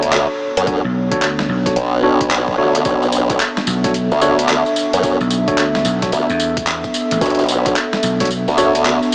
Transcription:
0.00 0.27 D2 loud
0.00 9.14 B3 medium
0.00 9.14 D4 medium
0.00 9.14 A4 medium
0.00 2.84 C#5 medium
0.00 closed hi-hat medium
0.12 clap loud
0.12 closed hi-hat medium
0.57 0.82 F#2 loud
0.57 closed hi-hat medium
0.67 0.81 D4 medium
0.67 0.81 F#4 medium
0.67 0.81 A4 medium
0.67 0.81 C#5 medium
0.67 kick loud
0.67 closed hi-hat medium
0.84 1.09 B1 loud
1.11 1.47 D2 loud
1.11 1.26 D4 loud
1.11 1.26 F#4 medium
1.11 1.26 A4 medium
1.11 1.26 C#5 loud
1.11 kick loud
1.11 closed hi-hat medium
1.22 clap loud
1.22 closed hi-hat medium
1.39 snare medium
1.49 1.75 B1 loud
1.66 1.74 D4 medium
1.66 1.74 F#4 medium
1.66 1.74 A4 medium
1.66 1.74 C#5 medium
1.66 kick loud
1.66 snare soft
1.66 closed hi-hat medium
1.76 2.29 B1 loud
1.76 closed hi-hat medium
2.03 2.24 D4 medium
2.03 2.24 F#4 medium
2.03 2.24 A4 medium
2.03 2.24 C#5 loud
2.21 kick loud
2.21 closed hi-hat medium
2.31 2.56 B1 loud
2.31 clap loud
2.31 closed hi-hat medium
2.48 kick medium
2.58 2.84 D2 medium
2.58 2.72 D4 medium
2.58 2.72 F#4 medium
2.58 2.72 A4 medium
2.58 2.72 C#5 loud
2.75 closed hi-hat medium
2.85 3.38 B1 loud
2.85 3.05 D4 medium
2.85 3.05 F#4 medium
2.85 3.05 A4 medium
2.85 3.05 C#5 loud
2.85 9.14 E5 medium
2.85 kick loud
2.85 closed hi-hat medium
2.85 tambourine soft
3.03 tambourine soft
3.12 tambourine medium
3.30 3.38 D4 medium
3.30 3.38 F#4 medium
3.30 3.38 A4 medium
3.30 3.38 C#5 medium
3.30 kick loud
3.30 closed hi-hat medium
3.30 tambourine soft
3.40 clap loud
3.40 closed hi-hat soft
3.40 tambourine soft
3.57 snare medium
3.57 tambourine soft
3.67 4.09 B1 loud
3.67 tambourine medium
3.84 3.92 D4 loud
3.84 3.92 F#4 medium
3.84 3.92 A4 medium
3.84 3.92 C#5 loud
3.84 kick loud
3.84 snare soft
3.84 closed hi-hat medium
3.84 tambourine soft
3.94 closed hi-hat medium
3.94 tambourine soft
4.11 4.63 D2 loud
4.11 tambourine soft
4.21 4.35 D4 loud
4.21 4.36 F#4 medium
4.21 4.36 A4 medium
4.21 4.36 C#5 loud
4.21 tambourine medium
4.39 closed hi-hat medium
4.39 tambourine soft
4.49 clap loud
4.49 closed hi-hat medium
4.49 tambourine soft
4.66 tambourine soft
4.76 tambourine medium
4.93 5.18 F#2 loud
4.93 closed hi-hat medium
4.93 tambourine soft
5.03 5.17 D4 medium
5.03 5.17 F#4 medium
5.03 5.17 A4 medium
5.03 5.17 C#5 medium
5.03 kick loud
5.03 closed hi-hat medium
5.03 tambourine soft
5.21 5.45 B1 medium
5.21 tambourine soft
5.31 tambourine medium
5.48 5.84 D2 loud
5.48 5.63 D4 loud
5.48 5.63 F#4 medium
5.48 5.63 A4 medium
5.48 5.63 C#5 loud
5.48 kick loud
5.48 closed hi-hat medium
5.48 tambourine soft
5.58 clap loud
5.58 closed hi-hat soft
5.58 tambourine soft
5.75 snare medium
5.75 tambourine soft
5.85 6.11 B1 loud
5.85 tambourine medium
6.02 6.11 D4 medium
6.02 6.11 F#4 medium
6.02 6.11 A4 medium
6.02 6.10 C#5 medium
6.02 kick loud
6.02 snare soft
6.02 closed hi-hat medium
6.02 tambourine soft
6.12 6.27 D2 loud
6.12 closed hi-hat medium
6.12 tambourine soft
6.29 6.81 E2 medium
6.29 tambourine soft
6.40 tambourine medium
6.57 kick loud
6.57 closed hi-hat medium
6.57 tambourine soft
6.67 clap loud
6.67 closed hi-hat medium
6.67 tambourine soft
6.84 kick medium
6.84 tambourine soft
6.94 tambourine medium
7.11 7.20 A1 medium
7.11 closed hi-hat medium
7.11 tambourine soft
7.21 7.74 B1 loud
7.21 7.42 D4 medium
7.21 7.42 F#4 medium
7.21 7.42 A4 medium
7.21 7.42 C#5 loud
7.21 kick loud
7.21 closed hi-hat soft
7.21 tambourine soft
7.26 closed hi-hat soft
7.30 closed hi-hat soft
7.35 closed hi-hat soft
7.39 closed hi-hat soft
7.39 tambourine soft
7.41 closed hi-hat soft
7.44 closed hi-hat soft
7.46 closed hi-hat soft
7.46 tambourine medium
7.66 7.74 D4 medium
7.66 7.74 F#4 medium
7.66 7.74 A4 medium
7.66 7.74 C#5 medium
7.66 kick loud
7.66 closed hi-hat medium
7.66 tambourine soft
7.76 clap loud
7.76 closed hi-hat medium
7.76 tambourine soft
7.93 snare medium
7.93 tambourine soft
8.03 8.45 B1 loud
8.03 tambourine medium
8.20 8.29 D4 medium
8.20 8.29 F#4 medium
8.20 8.29 A4 medium
8.20 8.29 C#5 loud
8.20 kick loud
8.20 snare soft
8.20 closed hi-hat medium
8.20 closed hi-hat soft
8.20 tambourine soft
8.25 closed hi-hat soft
8.27 closed hi-hat soft
8.27 tambourine soft
8.48 9.00 D2 loud
8.48 tambourine soft
8.58 8.72 D4 loud
8.58 8.72 F#4 medium
8.58 8.72 A4 medium
8.58 8.72 C#5 loud
8.58 tambourine medium
8.75 closed hi-hat medium
8.75 tambourine soft
8.85 clap loud
8.85 closed hi-hat medium
8.85 tambourine soft
9.02 tambourine soft

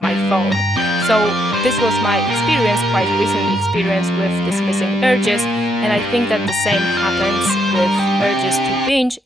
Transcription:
0.03 0.50 G2 medium
0.03 0.50 G3 medium
0.51 0.72 G2 medium
0.51 0.77 G5 medium
0.51 0.76 A#5 medium
0.76 1.50 F2 medium
0.76 1.51 F3 medium
0.76 1.01 D5 medium
0.76 1.01 G5 medium
1.02 1.27 D5 medium
1.02 1.24 F5 medium
1.25 1.51 A#4 medium
1.25 1.50 D5 medium
1.52 2.26 G2 medium
1.52 2.26 G3 medium
1.52 1.76 G4 medium
1.52 1.77 C5 medium
1.78 2.00 G4 medium
1.78 2.02 A#4 medium
2.03 2.25 D#4 medium
2.03 2.27 G4 medium
2.25 3.00 A#2 medium
2.25 3.01 A#3 medium
2.25 3.70 G4 medium
2.30 3.73 A#4 medium
3.00 3.47 G2 medium
3.00 3.48 G3 medium
3.49 3.69 G2 medium
3.75 4.48 F2 medium
3.75 4.49 F3 medium
4.51 5.23 G2 medium
4.51 5.24 G3 medium
5.24 5.97 A#2 medium
5.24 5.98 A#3 medium
5.97 6.44 G2 medium
5.97 6.45 G3 medium
6.46 6.67 G2 medium
6.46 6.72 A#5 medium
6.50 6.72 G5 medium
6.72 7.45 F2 medium
6.72 7.46 F3 medium
6.72 6.96 D5 medium
6.72 6.96 G5 medium
6.97 7.21 D5 medium
6.97 7.21 F5 medium
7.23 7.46 A#4 medium
7.23 7.46 D5 loud
7.46 8.20 G2 medium
7.46 8.20 G3 loud
7.46 7.70 G4 medium
7.46 7.72 C5 medium
7.71 7.94 G4 medium
7.75 7.97 A#4 medium
7.95 8.19 D#4 medium
7.95 8.22 G4 medium
8.19 8.89 C3 medium
8.19 8.89 C4 medium
8.19 8.89 D4 medium
8.24 8.89 G4 medium

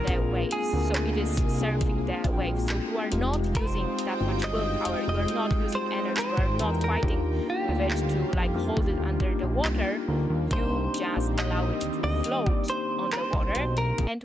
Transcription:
0.00 0.48 A#4 medium
0.07 0.44 A#1 loud
0.07 3.08 G#3 medium
0.07 3.08 A#3 medium
0.07 0.57 A#3 loud
0.07 0.57 C4 medium
0.07 0.58 D4 medium
0.07 0.58 F4 loud
0.07 0.58 G#4 loud
0.07 kick loud
0.07 closed hi-hat medium
0.51 3.08 G#4 medium
0.51 closed hi-hat medium
0.73 1.39 D2 loud
0.73 1.39 A#3 medium
0.73 1.39 C4 medium
0.73 1.40 D4 medium
0.73 1.40 F4 medium
0.73 1.40 A#4 medium
0.94 clap loud
0.94 closed hi-hat medium
1.37 2.11 C2 medium
1.37 kick loud
1.37 closed hi-hat medium
1.59 2.09 A#3 medium
1.59 2.10 C4 medium
1.59 2.10 D4 medium
1.59 2.10 F4 medium
1.59 2.10 G#4 loud
1.81 kick loud
1.81 closed hi-hat medium
2.24 2.80 A#1 loud
2.24 2.91 A#3 medium
2.24 2.92 C4 medium
2.24 2.92 D4 medium
2.24 2.92 F4 medium
2.24 2.32 F#4 medium
2.24 kick medium
2.24 closed hi-hat medium
2.33 2.96 G5 medium
2.68 clap loud
2.68 closed hi-hat medium
3.11 3.86 F1 loud
3.11 3.98 G#3 medium
3.11 6.99 G#3 medium
3.11 6.99 C4 medium
3.11 3.98 C4 medium
3.11 6.99 D#4 medium
3.11 3.99 D#4 medium
3.11 6.99 F4 medium
3.11 3.99 F4 medium
3.11 3.99 G4 loud
3.11 10.47 G5 medium
3.11 closed hi-hat medium
3.34 closed hi-hat soft
3.55 4.44 C5 loud
3.55 kick loud
3.55 closed hi-hat medium
3.99 closed hi-hat medium
4.20 4.76 G1 medium
4.20 4.87 G#3 medium
4.20 4.87 C4 medium
4.20 4.87 D#4 medium
4.20 4.88 F4 medium
4.20 4.28 F#4 medium
4.29 4.91 G4 medium
4.42 5.08 D#5 loud
4.42 clap loud
4.42 closed hi-hat medium
4.85 4.94 F1 soft
4.85 closed hi-hat medium
5.07 5.26 F1 medium
5.07 6.40 G#3 medium
5.07 6.41 C4 medium
5.07 6.41 D#4 medium
5.07 6.41 F4 medium
5.07 6.42 G#4 medium
5.07 5.75 D#5 loud
5.28 closed hi-hat medium
5.51 kick medium
5.72 6.14 C5 loud
5.72 closed hi-hat medium
6.16 6.69 C5 loud
6.16 clap loud
6.16 closed hi-hat medium
6.37 6.62 G#1 medium
6.37 kick medium
6.59 6.97 E2 loud
6.59 closed hi-hat medium
6.69 6.84 A#4 loud
6.81 7.49 A#4 medium
6.81 closed hi-hat soft
7.02 7.40 D#2 loud
7.02 10.47 G3 medium
7.02 13.94 A#3 medium
7.02 7.53 A#3 loud
7.02 7.53 D4 loud
7.02 7.53 D#4 loud
7.02 10.47 F4 medium
7.02 7.54 F4 loud
7.02 7.54 G4 loud
7.02 kick loud
7.50 10.05 G4 medium
7.68 8.24 D2 medium
7.68 8.35 A#3 medium
7.68 8.35 D4 medium
7.68 8.35 D#4 medium
7.68 8.35 F4 medium
7.68 8.36 G4 medium
7.91 clap loud
8.33 8.70 F2 medium
8.33 kick loud
8.55 9.05 A#3 medium
8.55 9.05 D4 medium
8.55 9.06 D#4 medium
8.55 9.06 F4 medium
8.55 9.06 G4 loud
8.77 8.95 D#2 loud
8.77 kick loud
8.99 9.17 D2 medium
9.20 9.87 A#3 medium
9.20 9.87 D4 medium
9.20 9.87 D#4 medium
9.20 9.88 F4 medium
9.20 9.88 G4 medium
9.20 kick medium
9.42 9.61 A#1 loud
9.64 9.83 C2 loud
9.64 clap loud
10.08 10.26 D2 medium
10.08 10.41 A#3 medium
10.08 10.41 D4 medium
10.08 10.41 D#4 medium
10.08 10.42 F4 medium
10.08 10.42 A#4 loud
10.30 10.48 D#2 loud
10.51 10.88 C2 loud
10.51 13.95 D#3 loud
10.51 13.95 G3 medium
10.51 11.01 A#3 loud
10.51 13.95 C4 medium
10.51 11.01 C4 loud
10.51 11.01 D4 loud
10.51 11.02 D#4 medium
10.51 11.02 G4 loud
10.51 11.35 C5 loud
10.51 kick loud
10.51 closed hi-hat medium
10.94 closed hi-hat medium
11.16 11.71 A#1 medium
11.16 11.83 A#3 medium
11.16 11.83 C4 medium
11.16 11.84 D#4 medium
11.16 11.84 G4 medium
11.38 11.99 D#5 loud
11.38 clap loud
11.38 closed hi-hat medium
11.81 11.90 D2 soft
11.81 closed hi-hat medium
12.03 12.22 D2 medium
12.03 13.36 A#3 medium
12.03 13.37 C4 medium
12.03 13.37 D#4 medium
12.03 13.37 G4 medium
12.03 12.47 D#5 loud
12.24 closed hi-hat medium
12.46 12.65 D5 loud
12.46 kick medium
12.68 13.09 C5 medium
12.68 closed hi-hat medium
13.11 13.79 C5 loud
13.11 clap loud
13.11 closed hi-hat medium
13.33 13.52 C2 medium
13.33 kick loud
13.55 13.92 B1 medium
13.55 closed hi-hat medium
13.77 14.09 A#4 loud
13.77 closed hi-hat soft
13.98 14.09 A#1 loud
13.98 14.09 A#3 loud
13.98 14.09 C4 loud
13.98 14.09 D4 medium
13.98 14.09 F4 loud
13.98 14.09 G#4 loud
13.98 kick loud
13.98 closed hi-hat medium

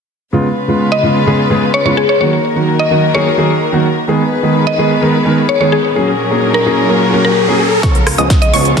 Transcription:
0.33 0.46 C#3 medium
0.33 2.19 C#3 medium
0.33 0.46 G#3 medium
0.33 2.19 G#3 medium
0.33 0.46 B3 medium
0.33 2.19 F4 medium
0.33 0.46 F4 medium
0.33 2.19 B4 medium
0.68 0.88 C#3 medium
0.68 0.88 G#3 medium
0.68 0.89 B3 medium
0.68 0.89 F4 medium
0.92 1.05 D#5 medium
1.03 1.16 C#3 medium
1.03 1.16 G#3 medium
1.03 1.16 B3 medium
1.03 1.16 F4 medium
1.26 1.39 C#3 medium
1.26 1.39 G#3 medium
1.26 1.40 B3 medium
1.26 1.40 G#4 medium
1.50 1.63 C#3 medium
1.50 1.63 G#3 medium
1.50 1.63 B3 medium
1.50 1.63 G#4 medium
1.74 1.81 C#5 medium
1.85 1.98 C#3 medium
1.85 1.98 G#3 medium
1.85 1.98 B3 medium
1.85 1.98 F4 medium
1.85 1.93 C#5 medium
1.97 2.07 G#4 medium
2.09 2.17 C#5 medium
2.20 2.33 D#3 medium
2.20 4.06 D#3 medium
2.20 2.33 F#3 medium
2.20 4.06 A#3 medium
2.20 2.33 A#3 medium
2.20 4.06 F#4 medium
2.20 2.34 F#4 medium
2.20 4.06 A#4 medium
2.20 2.28 C#5 medium
2.55 2.76 D#3 medium
2.55 2.76 F#3 medium
2.55 2.76 A#3 medium
2.55 2.76 F#4 medium
2.79 3.12 D#5 medium
2.90 3.03 D#3 medium
2.90 3.03 F#3 medium
2.90 3.04 A#3 medium
2.90 3.04 F#4 medium
3.14 3.27 D#3 medium
3.14 3.27 F#3 medium
3.14 3.27 A#3 medium
3.14 3.27 G#4 loud
3.14 3.61 C#5 medium
3.37 3.50 D#3 medium
3.37 3.50 F#3 medium
3.37 3.51 A#3 medium
3.37 3.51 G#4 medium
3.72 3.85 D#3 medium
3.72 3.85 F#3 medium
3.72 3.86 A#3 medium
3.72 3.86 F#4 medium
4.08 4.20 D#3 medium
4.08 5.94 D#3 medium
4.08 4.21 G#3 medium
4.08 5.94 B3 medium
4.08 4.21 B3 medium
4.08 7.79 G#4 medium
4.08 4.21 G#4 medium
4.08 5.94 B4 medium
4.08 riser medium
4.43 4.63 D#3 medium
4.43 4.63 G#3 medium
4.43 4.64 B3 medium
4.43 4.64 G#4 medium
4.67 4.80 D#5 medium
4.78 4.91 D#3 medium
4.78 4.91 G#3 medium
4.78 4.91 B3 medium
4.78 4.91 G#4 medium
5.01 5.14 D#3 medium
5.01 5.14 G#3 medium
5.01 5.15 B3 medium
5.01 5.15 A#4 medium
5.25 5.38 D#3 medium
5.25 5.38 G#3 medium
5.25 5.38 B3 medium
5.25 5.38 A#4 medium
5.49 5.56 C#5 medium
5.60 5.73 D#3 medium
5.60 5.73 G#3 medium
5.60 5.73 B3 medium
5.60 5.73 G#4 medium
5.60 5.68 C#5 medium
5.72 5.82 G#4 medium
5.95 7.81 A#2 medium
5.95 6.08 F#3 medium
5.95 7.81 F#3 medium
5.95 6.08 A#3 medium
5.95 7.81 C#4 medium
5.95 6.08 C#4 medium
5.95 6.09 G#4 medium
5.95 7.81 A#4 medium
6.30 6.51 F#3 medium
6.30 6.51 A#3 medium
6.30 6.51 C#4 medium
6.30 6.51 G#4 medium
6.54 7.01 A#4 medium
6.65 6.78 F#3 medium
6.65 6.78 A#3 medium
6.65 6.79 C#4 medium
6.65 6.79 G#4 medium
6.89 7.02 F#3 medium
6.89 7.02 A#3 medium
6.89 7.02 C#4 medium
6.89 7.02 A#4 medium
7.12 7.25 F#3 medium
7.12 7.25 A#3 medium
7.12 7.26 C#4 medium
7.12 7.26 A#4 loud
7.25 7.60 A#4 medium
7.47 7.60 F#3 medium
7.47 7.61 A#3 medium
7.47 7.61 C#4 medium
7.47 7.61 G#4 medium
7.83 8.16 C#2 medium
7.83 7.95 C#3 medium
7.83 8.80 C#3 medium
7.83 8.02 F3 medium
7.83 7.96 G#3 medium
7.83 8.80 G#3 medium
7.83 8.80 B3 medium
7.83 8.02 B3 medium
7.83 7.96 B3 medium
7.83 8.02 C#4 medium
7.83 8.80 F4 medium
7.83 7.96 F4 medium
7.83 8.02 G#4 medium
7.83 8.02 C#5 loud
7.83 8.02 C#6 loud
7.83 kick loud
7.83 snare soft
7.83 closed hi-hat medium
7.83 riser medium
7.95 closed hi-hat soft
8.07 cross-stick medium
8.07 open hi-hat loud
8.18 8.51 C#2 loud
8.18 8.38 C#3 medium
8.18 8.37 F3 medium
8.18 8.38 G#3 medium
8.18 8.37 B3 medium
8.18 8.39 B3 medium
8.18 8.37 C#4 medium
8.18 8.39 F4 medium
8.18 8.37 G#4 medium
8.18 8.37 D#5 medium
8.18 8.37 D#6 medium
8.18 closed hi-hat soft
8.30 kick loud
8.30 snare soft
8.30 closed hi-hat medium
8.42 8.55 D#5 medium
8.42 closed hi-hat soft
8.53 8.75 C#2 loud
8.53 8.66 C#3 medium
8.53 8.74 F3 loud
8.53 8.66 G#3 medium
8.53 8.74 B3 medium
8.53 8.66 B3 medium
8.53 8.74 C#4 medium
8.53 8.66 F4 medium
8.53 8.74 G#4 medium
8.53 8.74 C#5 loud
8.53 8.74 C#6 loud
8.53 open hi-hat loud
8.65 closed hi-hat soft
8.76 8.80 C#2 loud
8.76 8.80 C#3 medium
8.76 8.80 G#3 medium
8.76 8.80 G#4 medium
8.76 8.80 C#6 loud
8.76 kick loud
8.76 snare soft
8.76 closed hi-hat medium

